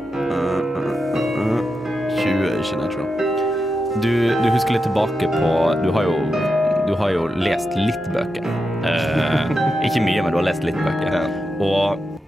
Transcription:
0.00 0.13 G#1 soft
0.00 2.21 C#4 soft
0.00 0.80 D#4 soft
0.00 0.80 F4 soft
0.00 0.14 A#4 medium
0.00 1.97 D#5 medium
0.00 0.92 F5 medium
0.13 1.18 C#2 soft
0.48 1.19 C4 soft
0.81 1.84 D#4 soft
0.81 1.18 F4 soft
1.14 2.20 B1 medium
1.14 2.21 C#5 medium
1.50 2.21 B3 soft
1.85 2.83 D#4 soft
1.85 4.35 G#4 soft
2.17 4.34 G#1 medium
2.17 5.38 C5 medium
2.52 3.17 C4 soft
2.84 4.98 D#4 soft
3.18 3.89 C4 soft
3.18 3.52 G4 medium
3.54 4.97 G4 soft
3.90 5.36 C4 soft
4.28 5.36 C2 medium
4.28 5.36 G5 medium
4.64 5.64 A#3 soft
4.99 8.48 D#4 soft
4.99 5.36 G4 soft
5.32 6.38 D#2 medium
5.32 7.40 F5 medium
5.65 6.37 A#3 soft
6.00 6.38 C#4 soft
6.00 7.76 G#4 soft
6.33 8.49 G#1 medium
6.33 8.48 D#5 medium
6.69 8.09 F3 soft
7.05 9.16 C4 soft
7.40 10.82 F4 medium
7.40 10.82 F5 medium
7.77 9.17 G#4 medium
8.10 9.95 F3 soft
8.44 9.60 A#1 medium
8.81 9.60 C#3 soft
9.17 9.60 C4 soft
9.17 10.36 G#4 soft
9.56 10.81 D#2 medium
9.56 11.65 G5 medium
9.96 10.81 F3 soft
10.37 10.82 C#4 soft
10.37 12.17 G#4 soft
10.73 12.17 G#2 medium
10.73 12.17 D#3 soft
10.73 12.17 C4 soft
10.73 12.17 A#4 soft
10.78 12.17 G#5 medium

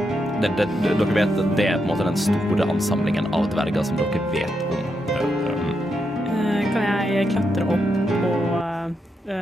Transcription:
0.00 0.82 G#4 medium
0.09 0.45 C#3 medium
0.09 0.44 F3 soft
0.09 0.32 B3 soft
0.09 0.46 D#4 soft
0.33 0.68 B3 soft
0.46 0.81 F3 medium
0.46 0.84 D#4 soft
0.69 0.80 B3 soft
0.82 2.25 D#3 medium
0.82 1.17 G3 medium
0.82 1.05 D4 medium
0.82 1.17 F4 medium
0.82 2.28 G4 medium
1.07 1.41 D4 medium
1.18 1.88 G3 medium
1.18 1.75 F4 medium
1.42 2.25 D4 medium
1.51 2.23 A#2 medium
1.76 2.24 F4 medium
1.89 2.13 F3 medium
2.13 2.25 G3 medium
2.25 3.71 G#2 medium
2.25 2.60 G#3 medium
2.25 2.49 C4 medium
2.25 2.60 F#4 medium
2.25 3.97 G#4 medium
2.49 2.87 C4 soft
2.60 3.36 G#3 medium
2.60 3.22 F#4 medium
2.87 3.36 C4 soft
2.98 3.71 D#3 medium
3.23 3.59 F#4 medium
3.36 4.10 G#3 medium
3.36 3.76 C4 soft
3.60 3.71 F#4 soft
3.73 4.10 C#3 medium
3.73 4.11 F4 soft
3.98 4.35 C5 medium
4.11 5.20 F3 medium
4.11 5.19 F4 soft
4.35 4.43 A#4 medium
4.46 5.06 C#3 medium
4.46 4.62 C5 medium
4.71 5.08 C#5 medium
4.83 5.07 C3 medium
5.07 5.20 C#3 medium
5.07 5.20 C5 medium
5.20 5.91 D3 medium
5.20 5.55 F3 soft
5.20 5.45 C4 soft
5.20 6.28 G#4 medium
5.46 5.57 C4 soft
5.56 5.91 F3 medium
5.56 5.79 C4 soft
5.80 5.91 C4 soft
5.91 6.28 C#3 medium
5.91 6.26 F3 soft
5.91 6.14 B3 soft
6.16 6.50 B3 soft
6.27 6.62 F3 medium
6.27 6.63 D#4 soft
6.52 6.63 B3 soft
6.62 8.07 C3 medium
6.62 6.98 G3 medium
6.62 6.87 A#3 medium
6.62 6.99 D#4 medium
6.62 8.09 A#4 medium
6.88 7.23 A#3 medium
6.99 7.68 G3 medium
6.99 7.56 D#4 medium
7.24 7.70 A#3 medium
7.34 8.07 G2 medium
7.58 7.93 D#4 medium
7.70 8.06 G3 medium
7.70 8.08 A#3 medium
7.95 8.06 D#4 medium
8.07 8.61 A#2 medium
8.07 8.61 F3 medium
8.07 8.32 C#4 medium
8.07 8.61 F4 medium
8.07 8.61 G#4 medium
8.33 8.61 C#4 soft
8.44 8.61 C3 medium

